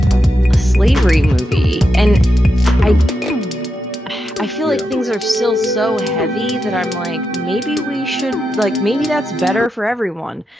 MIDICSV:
0, 0, Header, 1, 6, 480
1, 0, Start_track
1, 0, Tempo, 425532
1, 123, Time_signature, 4, 2, 24, 8
1, 10899, End_track
2, 0, Start_track
2, 0, Title_t, "Synth texture"
2, 0, Program_c, 0, 99
2, 3963, Note_on_c, 0, 79, 74
2, 10899, Note_off_c, 0, 79, 0
2, 10899, End_track
3, 0, Start_track
3, 0, Title_t, "Soft synth lead"
3, 0, Program_c, 1, 80
3, 4923, Note_on_c, 1, 67, 85
3, 5838, Note_off_c, 1, 67, 0
3, 5884, Note_on_c, 1, 69, 98
3, 6364, Note_on_c, 1, 71, 95
3, 6381, Note_off_c, 1, 69, 0
3, 7563, Note_off_c, 1, 71, 0
3, 10899, End_track
4, 0, Start_track
4, 0, Title_t, "Ambient pad"
4, 0, Program_c, 2, 92
4, 0, Note_on_c, 2, 55, 83
4, 0, Note_on_c, 2, 67, 87
4, 0, Note_on_c, 2, 71, 95
4, 0, Note_on_c, 2, 78, 77
4, 123, Note_off_c, 2, 55, 0
4, 123, Note_off_c, 2, 67, 0
4, 123, Note_on_c, 2, 59, 84
4, 213, Note_on_c, 2, 66, 90
4, 533, Note_on_c, 2, 69, 83
4, 1114, Note_on_c, 2, 74, 75
4, 1486, Note_off_c, 2, 71, 0
4, 1682, Note_off_c, 2, 78, 0
4, 3962, Note_off_c, 2, 66, 0
4, 3963, Note_off_c, 2, 59, 0
4, 3963, Note_on_c, 2, 57, 75
4, 4045, Note_on_c, 2, 67, 77
4, 4573, Note_off_c, 2, 69, 0
4, 4794, Note_on_c, 2, 71, 66
4, 4820, Note_off_c, 2, 74, 0
4, 5092, Note_on_c, 2, 60, 83
4, 7802, Note_off_c, 2, 67, 0
4, 7803, Note_off_c, 2, 57, 0
4, 7803, Note_off_c, 2, 71, 0
4, 7803, Note_on_c, 2, 65, 69
4, 7989, Note_on_c, 2, 82, 80
4, 8227, Note_on_c, 2, 68, 93
4, 8248, Note_on_c, 2, 75, 78
4, 8630, Note_on_c, 2, 79, 83
4, 10899, Note_off_c, 2, 60, 0
4, 10899, Note_off_c, 2, 65, 0
4, 10899, Note_off_c, 2, 68, 0
4, 10899, Note_off_c, 2, 75, 0
4, 10899, Note_off_c, 2, 79, 0
4, 10899, Note_off_c, 2, 82, 0
4, 10899, End_track
5, 0, Start_track
5, 0, Title_t, "Analog synth bass"
5, 0, Program_c, 3, 38
5, 123, Note_on_c, 3, 35, 100
5, 1413, Note_off_c, 3, 35, 0
5, 2043, Note_on_c, 3, 35, 96
5, 3236, Note_off_c, 3, 35, 0
5, 3243, Note_on_c, 3, 38, 80
5, 3438, Note_off_c, 3, 38, 0
5, 10899, End_track
6, 0, Start_track
6, 0, Title_t, "Drums"
6, 31, Note_on_c, 9, 36, 71
6, 31, Note_on_c, 9, 42, 33
6, 77, Note_off_c, 9, 36, 0
6, 77, Note_on_c, 9, 36, 57
6, 122, Note_off_c, 9, 42, 0
6, 122, Note_on_c, 9, 42, 74
6, 190, Note_off_c, 9, 36, 0
6, 235, Note_off_c, 9, 42, 0
6, 271, Note_on_c, 9, 36, 96
6, 271, Note_on_c, 9, 42, 51
6, 384, Note_off_c, 9, 36, 0
6, 384, Note_off_c, 9, 42, 0
6, 511, Note_on_c, 9, 75, 38
6, 602, Note_on_c, 9, 36, 113
6, 602, Note_on_c, 9, 42, 75
6, 624, Note_off_c, 9, 75, 0
6, 715, Note_off_c, 9, 36, 0
6, 715, Note_off_c, 9, 42, 0
6, 843, Note_on_c, 9, 75, 62
6, 955, Note_off_c, 9, 75, 0
6, 991, Note_on_c, 9, 36, 98
6, 992, Note_on_c, 9, 42, 49
6, 1083, Note_off_c, 9, 42, 0
6, 1083, Note_on_c, 9, 39, 110
6, 1083, Note_on_c, 9, 42, 35
6, 1083, Note_on_c, 9, 48, 87
6, 1104, Note_off_c, 9, 36, 0
6, 1157, Note_off_c, 9, 42, 0
6, 1157, Note_on_c, 9, 42, 45
6, 1195, Note_off_c, 9, 39, 0
6, 1195, Note_off_c, 9, 48, 0
6, 1231, Note_off_c, 9, 42, 0
6, 1231, Note_on_c, 9, 42, 53
6, 1231, Note_on_c, 9, 75, 51
6, 1277, Note_off_c, 9, 42, 0
6, 1277, Note_on_c, 9, 42, 62
6, 1323, Note_on_c, 9, 36, 50
6, 1344, Note_off_c, 9, 75, 0
6, 1390, Note_off_c, 9, 42, 0
6, 1397, Note_on_c, 9, 75, 62
6, 1403, Note_off_c, 9, 36, 0
6, 1403, Note_on_c, 9, 36, 68
6, 1483, Note_off_c, 9, 36, 0
6, 1483, Note_on_c, 9, 36, 85
6, 1510, Note_off_c, 9, 75, 0
6, 1563, Note_on_c, 9, 42, 73
6, 1595, Note_off_c, 9, 36, 0
6, 1676, Note_off_c, 9, 42, 0
6, 1711, Note_on_c, 9, 36, 43
6, 1712, Note_on_c, 9, 42, 36
6, 1712, Note_on_c, 9, 48, 94
6, 1712, Note_on_c, 9, 75, 50
6, 1772, Note_off_c, 9, 36, 0
6, 1772, Note_on_c, 9, 36, 59
6, 1825, Note_off_c, 9, 42, 0
6, 1825, Note_off_c, 9, 48, 0
6, 1825, Note_off_c, 9, 75, 0
6, 1852, Note_off_c, 9, 36, 0
6, 1852, Note_on_c, 9, 36, 74
6, 1951, Note_on_c, 9, 42, 36
6, 1965, Note_off_c, 9, 36, 0
6, 2042, Note_off_c, 9, 42, 0
6, 2042, Note_on_c, 9, 42, 78
6, 2043, Note_on_c, 9, 36, 110
6, 2155, Note_off_c, 9, 36, 0
6, 2155, Note_off_c, 9, 42, 0
6, 2191, Note_on_c, 9, 42, 51
6, 2191, Note_on_c, 9, 75, 58
6, 2252, Note_off_c, 9, 75, 0
6, 2252, Note_on_c, 9, 75, 46
6, 2304, Note_off_c, 9, 42, 0
6, 2332, Note_off_c, 9, 75, 0
6, 2332, Note_on_c, 9, 75, 40
6, 2432, Note_off_c, 9, 75, 0
6, 2432, Note_on_c, 9, 36, 45
6, 2432, Note_on_c, 9, 42, 38
6, 2432, Note_on_c, 9, 75, 37
6, 2443, Note_off_c, 9, 36, 0
6, 2443, Note_on_c, 9, 36, 61
6, 2492, Note_off_c, 9, 36, 0
6, 2492, Note_on_c, 9, 36, 76
6, 2523, Note_off_c, 9, 42, 0
6, 2523, Note_on_c, 9, 42, 83
6, 2544, Note_off_c, 9, 75, 0
6, 2605, Note_off_c, 9, 36, 0
6, 2636, Note_off_c, 9, 42, 0
6, 2672, Note_on_c, 9, 42, 37
6, 2763, Note_on_c, 9, 36, 107
6, 2763, Note_on_c, 9, 75, 60
6, 2784, Note_off_c, 9, 42, 0
6, 2875, Note_off_c, 9, 36, 0
6, 2876, Note_off_c, 9, 75, 0
6, 2912, Note_on_c, 9, 42, 23
6, 2935, Note_off_c, 9, 42, 0
6, 2935, Note_on_c, 9, 42, 29
6, 2958, Note_off_c, 9, 42, 0
6, 2958, Note_on_c, 9, 42, 37
6, 2980, Note_off_c, 9, 42, 0
6, 2980, Note_on_c, 9, 42, 42
6, 3003, Note_off_c, 9, 42, 0
6, 3003, Note_on_c, 9, 39, 116
6, 3003, Note_on_c, 9, 42, 79
6, 3116, Note_off_c, 9, 39, 0
6, 3116, Note_off_c, 9, 42, 0
6, 3152, Note_on_c, 9, 36, 97
6, 3152, Note_on_c, 9, 48, 96
6, 3243, Note_off_c, 9, 48, 0
6, 3243, Note_on_c, 9, 48, 85
6, 3264, Note_off_c, 9, 36, 0
6, 3356, Note_off_c, 9, 48, 0
6, 3392, Note_on_c, 9, 42, 37
6, 3483, Note_off_c, 9, 42, 0
6, 3483, Note_on_c, 9, 38, 58
6, 3483, Note_on_c, 9, 42, 76
6, 3596, Note_off_c, 9, 38, 0
6, 3596, Note_off_c, 9, 42, 0
6, 3632, Note_on_c, 9, 38, 28
6, 3632, Note_on_c, 9, 42, 35
6, 3632, Note_on_c, 9, 75, 53
6, 3655, Note_off_c, 9, 38, 0
6, 3655, Note_on_c, 9, 38, 35
6, 3678, Note_off_c, 9, 38, 0
6, 3678, Note_on_c, 9, 38, 41
6, 3701, Note_off_c, 9, 38, 0
6, 3701, Note_on_c, 9, 38, 49
6, 3723, Note_off_c, 9, 75, 0
6, 3723, Note_on_c, 9, 47, 85
6, 3723, Note_on_c, 9, 75, 54
6, 3745, Note_off_c, 9, 42, 0
6, 3813, Note_off_c, 9, 38, 0
6, 3836, Note_off_c, 9, 47, 0
6, 3836, Note_off_c, 9, 75, 0
6, 3872, Note_on_c, 9, 42, 36
6, 3963, Note_off_c, 9, 42, 0
6, 3963, Note_on_c, 9, 42, 74
6, 4076, Note_off_c, 9, 42, 0
6, 4112, Note_on_c, 9, 42, 48
6, 4224, Note_off_c, 9, 42, 0
6, 4443, Note_on_c, 9, 42, 71
6, 4556, Note_off_c, 9, 42, 0
6, 4831, Note_on_c, 9, 42, 48
6, 4922, Note_off_c, 9, 42, 0
6, 4922, Note_on_c, 9, 42, 74
6, 4922, Note_on_c, 9, 48, 72
6, 5035, Note_off_c, 9, 42, 0
6, 5035, Note_off_c, 9, 48, 0
6, 5403, Note_on_c, 9, 42, 71
6, 5515, Note_off_c, 9, 42, 0
6, 5552, Note_on_c, 9, 42, 33
6, 5552, Note_on_c, 9, 48, 80
6, 5664, Note_off_c, 9, 42, 0
6, 5664, Note_off_c, 9, 48, 0
6, 5791, Note_on_c, 9, 42, 35
6, 5882, Note_off_c, 9, 42, 0
6, 5882, Note_on_c, 9, 42, 74
6, 5995, Note_off_c, 9, 42, 0
6, 6031, Note_on_c, 9, 42, 47
6, 6144, Note_off_c, 9, 42, 0
6, 6362, Note_on_c, 9, 42, 75
6, 6475, Note_off_c, 9, 42, 0
6, 6751, Note_on_c, 9, 42, 48
6, 6842, Note_off_c, 9, 42, 0
6, 6842, Note_on_c, 9, 42, 73
6, 6955, Note_off_c, 9, 42, 0
6, 6991, Note_on_c, 9, 48, 83
6, 7104, Note_off_c, 9, 48, 0
6, 7322, Note_on_c, 9, 42, 73
6, 7435, Note_off_c, 9, 42, 0
6, 7471, Note_on_c, 9, 42, 34
6, 7584, Note_off_c, 9, 42, 0
6, 7711, Note_on_c, 9, 42, 34
6, 7802, Note_off_c, 9, 42, 0
6, 7802, Note_on_c, 9, 42, 74
6, 7915, Note_off_c, 9, 42, 0
6, 7951, Note_on_c, 9, 42, 47
6, 8064, Note_off_c, 9, 42, 0
6, 8282, Note_on_c, 9, 42, 73
6, 8395, Note_off_c, 9, 42, 0
6, 8597, Note_on_c, 9, 42, 48
6, 8709, Note_off_c, 9, 42, 0
6, 8762, Note_on_c, 9, 42, 75
6, 8762, Note_on_c, 9, 48, 70
6, 8875, Note_off_c, 9, 42, 0
6, 8875, Note_off_c, 9, 48, 0
6, 9242, Note_on_c, 9, 42, 72
6, 9355, Note_off_c, 9, 42, 0
6, 9391, Note_on_c, 9, 42, 32
6, 9391, Note_on_c, 9, 48, 79
6, 9504, Note_off_c, 9, 42, 0
6, 9504, Note_off_c, 9, 48, 0
6, 9631, Note_on_c, 9, 42, 35
6, 9722, Note_off_c, 9, 42, 0
6, 9722, Note_on_c, 9, 42, 70
6, 9835, Note_off_c, 9, 42, 0
6, 9871, Note_on_c, 9, 42, 46
6, 9984, Note_off_c, 9, 42, 0
6, 10203, Note_on_c, 9, 42, 73
6, 10315, Note_off_c, 9, 42, 0
6, 10591, Note_on_c, 9, 42, 47
6, 10682, Note_off_c, 9, 42, 0
6, 10682, Note_on_c, 9, 42, 73
6, 10795, Note_off_c, 9, 42, 0
6, 10831, Note_on_c, 9, 48, 77
6, 10842, Note_off_c, 9, 48, 0
6, 10842, Note_on_c, 9, 48, 62
6, 10899, Note_off_c, 9, 48, 0
6, 10899, End_track
0, 0, End_of_file